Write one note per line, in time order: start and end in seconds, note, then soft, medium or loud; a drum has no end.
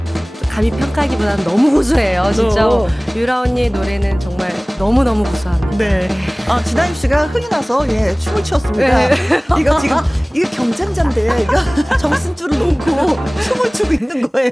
0.00 0.23 E2 medium
0.00 1.91 C4 medium
0.00 1.91 E4 medium
0.00 1.90 F4 medium
0.00 1.92 A4 medium
0.06 snare soft
0.06 open hi-hat medium
0.15 snare medium
0.15 snare loud
0.15 closed hi-hat medium
0.25 closed hi-hat medium
0.34 snare soft
0.34 open hi-hat medium
0.43 1.36 D2 loud
0.43 kick loud
0.43 snare loud
0.43 closed hi-hat medium
0.43 closed hi-hat loud
0.54 snare soft
0.62 kick loud
0.62 closed hi-hat medium
0.62 open hi-hat medium
0.72 0.82 A3 medium
0.72 0.82 C4 medium
0.72 0.82 E4 medium
0.72 0.82 F4 medium
0.72 0.82 G4 medium
0.72 snare soft
0.81 snare loud
0.81 closed hi-hat medium
0.91 closed hi-hat soft
1.00 snare loud
1.00 closed hi-hat medium
1.10 1.20 A3 medium
1.10 1.20 C4 medium
1.10 1.20 E4 medium
1.10 1.20 F4 medium
1.10 1.20 G4 medium
1.10 snare loud
1.10 closed hi-hat medium
1.10 closed hi-hat soft
1.19 snare loud
1.19 closed hi-hat medium
1.29 snare loud
1.29 closed hi-hat soft
1.29 closed hi-hat medium
1.38 snare loud
1.38 closed hi-hat medium
1.47 snare loud
1.47 closed hi-hat medium
1.56 snare loud
1.56 closed hi-hat medium
1.56 open hi-hat medium
1.66 snare loud
1.66 closed hi-hat medium
1.75 1.93 A1 medium
1.75 closed hi-hat medium
1.85 open hi-hat medium
1.94 2.87 C2 loud
1.94 kick loud
1.94 closed hi-hat medium
1.94 crash medium
2.04 snare medium
2.13 closed hi-hat medium
2.23 2.33 G3 medium
2.23 2.33 A#3 medium
2.23 2.33 D4 medium
2.23 2.33 D#4 medium
2.23 2.33 F4 medium
2.23 snare medium
2.31 snare loud
2.31 closed hi-hat medium
2.51 kick loud
2.51 closed hi-hat medium
2.60 2.71 G3 medium
2.60 2.71 A#3 medium
2.60 2.71 D4 medium
2.60 2.71 D#4 medium
2.60 2.71 F4 medium
2.60 kick loud
2.70 closed hi-hat medium
2.79 closed hi-hat soft
2.89 3.25 D2 medium
2.89 kick loud
2.89 closed hi-hat medium
2.99 snare medium
3.07 snare loud
3.07 closed hi-hat medium
3.17 snare soft
3.27 closed hi-hat medium
3.36 closed hi-hat soft
3.45 4.38 C2 loud
3.45 kick loud
3.45 closed hi-hat medium
3.55 snare soft
3.64 kick medium
3.64 closed hi-hat medium
3.74 3.84 G3 medium
3.74 3.84 A#3 medium
3.74 3.84 D4 medium
3.74 3.84 D#4 medium
3.74 3.84 F4 medium
3.74 snare soft
3.82 snare loud
3.82 closed hi-hat medium
3.93 closed hi-hat soft
4.02 kick loud
4.02 closed hi-hat medium
4.11 4.22 G3 medium
4.11 4.22 A#3 medium
4.11 4.22 D4 medium
4.11 4.22 D#4 medium
4.11 4.22 F4 medium
4.11 kick loud
4.21 closed hi-hat medium
4.30 closed hi-hat soft
4.39 snare loud
4.39 closed hi-hat medium
4.48 snare medium
4.48 closed hi-hat medium
4.54 snare medium
4.54 closed hi-hat medium
4.58 snare loud
4.58 closed hi-hat medium
4.68 snare loud
4.68 closed hi-hat medium
4.77 4.94 G1 loud
4.77 open hi-hat medium
4.96 5.89 C2 loud
4.96 kick loud
4.96 closed hi-hat medium
5.06 snare medium
5.15 closed hi-hat medium
5.24 5.35 G3 medium
5.24 5.35 A#3 medium
5.24 5.35 D4 medium
5.24 5.35 D#4 medium
5.24 5.35 F4 medium
5.24 snare medium
5.34 snare loud
5.34 closed hi-hat medium
5.53 kick medium
5.53 closed hi-hat medium
5.62 5.73 G3 medium
5.62 5.73 A#3 medium
5.62 5.73 D4 medium
5.62 5.73 D#4 medium
5.62 5.73 F4 medium
5.62 kick loud
5.72 closed hi-hat medium
5.81 closed hi-hat soft
5.90 6.27 D2 medium
5.90 kick medium
5.90 closed hi-hat medium
6.00 snare soft
6.09 snare loud
6.09 closed hi-hat medium
6.19 snare soft
6.28 snare loud
6.28 closed hi-hat medium
6.38 snare loud
6.38 closed hi-hat medium
6.46 7.40 D#2 loud
6.46 snare loud
6.46 closed hi-hat medium
6.56 snare loud
6.56 closed hi-hat medium
6.66 snare loud
6.66 closed hi-hat medium
6.75 6.86 A#3 medium
6.75 6.86 C#4 medium
6.75 6.86 F4 medium
6.75 6.86 F#4 medium
6.75 6.86 G#4 medium
6.75 snare medium
6.75 closed hi-hat medium
6.80 snare medium
6.80 closed hi-hat medium
6.85 snare loud
6.85 closed hi-hat medium
6.95 closed hi-hat soft
7.04 kick loud
7.04 closed hi-hat medium
7.13 7.24 A#3 medium
7.13 7.24 C#4 medium
7.13 7.24 F4 medium
7.13 7.24 F#4 medium
7.13 7.24 G#4 medium
7.13 kick loud
7.23 closed hi-hat medium
7.33 closed hi-hat soft
7.41 closed hi-hat medium
7.51 snare loud
7.61 snare loud
7.70 closed hi-hat medium
7.79 7.96 A#1 medium
7.79 snare soft
7.89 snare loud
7.98 8.91 D#2 loud
7.98 kick loud
7.98 closed hi-hat medium
8.08 snare medium
8.17 closed hi-hat medium
8.26 8.37 A#3 medium
8.26 8.37 C#4 medium
8.26 8.37 F4 medium
8.26 8.37 F#4 medium
8.26 8.37 G#4 medium
8.26 snare medium
8.35 snare loud
8.35 closed hi-hat medium
8.55 kick loud
8.55 closed hi-hat medium
8.64 8.75 A#3 medium
8.64 8.75 C#4 medium
8.64 8.75 F4 medium
8.64 8.75 F#4 medium
8.64 8.75 G#4 medium
8.64 kick loud
8.74 closed hi-hat medium
8.83 closed hi-hat soft
8.92 9.29 F2 medium
8.92 kick medium
8.92 closed hi-hat medium
9.02 snare medium
9.11 snare loud
9.11 closed hi-hat medium
9.22 snare soft
9.30 closed hi-hat medium
9.40 closed hi-hat soft
9.49 10.23 D#2 loud
9.49 kick loud
9.49 closed hi-hat medium
9.59 snare soft
9.68 kick medium
9.68 closed hi-hat medium
9.77 9.88 A#3 medium
9.77 9.88 C#4 medium
9.77 9.88 F4 medium
9.77 9.88 F#4 medium
9.77 9.88 G#4 medium
9.77 snare soft
9.87 snare loud
9.87 closed hi-hat medium
9.96 closed hi-hat soft
10.06 kick loud
10.06 closed hi-hat medium
10.15 kick loud
10.24 closed hi-hat medium
10.34 closed hi-hat soft
10.44 snare loud
10.44 closed hi-hat medium
10.52 snare medium
10.52 closed hi-hat medium
10.57 snare medium
10.57 closed hi-hat medium
10.62 snare loud
10.62 closed hi-hat medium
10.71 snare loud
10.71 closed hi-hat medium
10.81 10.98 D2 medium
10.81 open hi-hat medium
11.00 11.93 D2 loud
11.00 kick loud
11.00 closed hi-hat medium
11.09 snare medium
11.19 closed hi-hat medium
11.28 11.39 A3 medium
11.28 11.39 C4 medium
11.28 11.39 E4 medium
11.28 11.39 F4 medium
11.28 11.39 G4 medium
11.28 snare medium
11.38 snare loud
11.38 closed hi-hat loud
11.56 kick medium
11.56 closed hi-hat medium
11.66 11.77 A3 medium
11.66 11.77 C4 medium
11.66 11.77 E4 medium
11.66 11.77 F4 medium
11.66 11.77 G4 medium
11.66 kick loud
11.76 closed hi-hat medium
11.85 closed hi-hat medium
11.94 12.31 E2 medium
11.94 kick medium
11.94 closed hi-hat medium
12.04 snare medium
12.13 snare loud
12.13 closed hi-hat medium
12.23 snare soft
12.51 13.44 D2 loud
12.51 snare medium
12.51 closed hi-hat medium
12.61 snare soft
12.70 kick loud
12.70 closed hi-hat medium
12.79 12.90 A3 medium
12.79 12.90 C4 medium
12.79 12.90 E4 medium
12.79 12.90 F4 medium
12.79 12.90 G4 medium
12.79 snare soft
12.88 snare loud
12.88 closed hi-hat loud
12.98 closed hi-hat soft
13.07 snare loud
13.07 closed hi-hat medium
13.17 13.28 A3 medium
13.17 13.28 C4 medium
13.17 13.28 E4 medium
13.17 13.28 F4 medium
13.17 13.28 G4 medium
13.26 snare loud
13.26 closed hi-hat medium
13.36 snare loud
13.36 closed hi-hat medium
13.46 snare loud
13.46 closed hi-hat medium
13.54 snare loud
13.54 closed hi-hat medium
13.63 snare loud
13.63 closed hi-hat medium
13.73 snare loud
13.73 closed hi-hat medium
13.83 13.98 C2 medium
13.83 snare loud
13.83 closed hi-hat medium
13.93 closed hi-hat soft